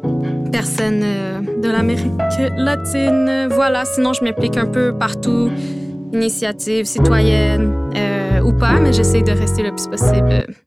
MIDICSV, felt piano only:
0, 0, Header, 1, 2, 480
1, 0, Start_track
1, 0, Tempo, 869565
1, 18, Time_signature, 4, 2, 24, 8
1, 5745, End_track
2, 0, Start_track
2, 0, Title_t, "Felt piano"
2, 0, Program_c, 0, 0
2, 0, Control_c, 0, 64, 127
2, 16, Note_on_c, 0, 49, 53
2, 19, Note_on_c, 0, 52, 52
2, 22, Note_on_c, 0, 59, 58
2, 24, Control_c, 0, 64, 0
2, 116, Control_c, 0, 64, 127
2, 714, Note_off_c, 0, 49, 0
2, 716, Note_off_c, 0, 52, 0
2, 718, Note_off_c, 0, 59, 0
2, 812, Note_on_c, 0, 68, 72
2, 978, Note_on_c, 0, 42, 47
2, 983, Note_on_c, 0, 52, 45
2, 985, Control_c, 0, 64, 0
2, 985, Note_on_c, 0, 58, 58
2, 1081, Control_c, 0, 64, 127
2, 1211, Note_on_c, 0, 76, 93
2, 1227, Note_off_c, 0, 68, 0
2, 1672, Note_off_c, 0, 76, 0
2, 1676, Note_off_c, 0, 42, 0
2, 1678, Note_off_c, 0, 52, 0
2, 1679, Note_off_c, 0, 58, 0
2, 1694, Note_on_c, 0, 75, 91
2, 1704, Control_c, 0, 64, 0
2, 1786, Control_c, 0, 64, 127
2, 1919, Note_off_c, 0, 75, 0
2, 1934, Note_on_c, 0, 73, 98
2, 2413, Note_on_c, 0, 71, 67
2, 2415, Note_on_c, 0, 47, 45
2, 2419, Note_on_c, 0, 51, 44
2, 2422, Note_on_c, 0, 56, 55
2, 2430, Note_off_c, 0, 73, 0
2, 2751, Note_off_c, 0, 47, 0
2, 2754, Note_off_c, 0, 51, 0
2, 2755, Note_off_c, 0, 56, 0
2, 2896, Note_on_c, 0, 50, 46
2, 2899, Note_on_c, 0, 54, 42
2, 2903, Note_on_c, 0, 61, 47
2, 2905, Control_c, 0, 64, 0
2, 2999, Control_c, 0, 64, 127
2, 3113, Note_off_c, 0, 71, 0
2, 3232, Note_off_c, 0, 50, 0
2, 3234, Note_off_c, 0, 54, 0
2, 3235, Note_off_c, 0, 61, 0
2, 3851, Note_on_c, 0, 49, 92
2, 3863, Note_on_c, 0, 61, 88
2, 3865, Control_c, 0, 64, 0
2, 3876, Note_on_c, 0, 64, 80
2, 3887, Note_on_c, 0, 71, 94
2, 3974, Control_c, 0, 64, 127
2, 4715, Note_off_c, 0, 49, 0
2, 4721, Note_off_c, 0, 61, 0
2, 4727, Note_off_c, 0, 64, 0
2, 4733, Note_off_c, 0, 71, 0
2, 4796, Note_on_c, 0, 54, 81
2, 4809, Note_on_c, 0, 64, 90
2, 4821, Note_on_c, 0, 68, 84
2, 4823, Control_c, 0, 64, 0
2, 4834, Note_on_c, 0, 70, 98
2, 4918, Control_c, 0, 64, 127
2, 5452, Note_off_c, 0, 54, 0
2, 5459, Note_off_c, 0, 64, 0
2, 5465, Note_off_c, 0, 68, 0
2, 5471, Note_off_c, 0, 70, 0
2, 5523, Note_on_c, 0, 47, 84
2, 5536, Note_on_c, 0, 59, 78
2, 5546, Control_c, 0, 64, 0
2, 5546, Note_on_c, 0, 68, 81
2, 5559, Note_on_c, 0, 75, 95
2, 5654, Control_c, 0, 64, 127
2, 5745, Note_off_c, 0, 47, 0
2, 5745, Note_off_c, 0, 59, 0
2, 5745, Note_off_c, 0, 68, 0
2, 5745, Note_off_c, 0, 75, 0
2, 5745, End_track
0, 0, End_of_file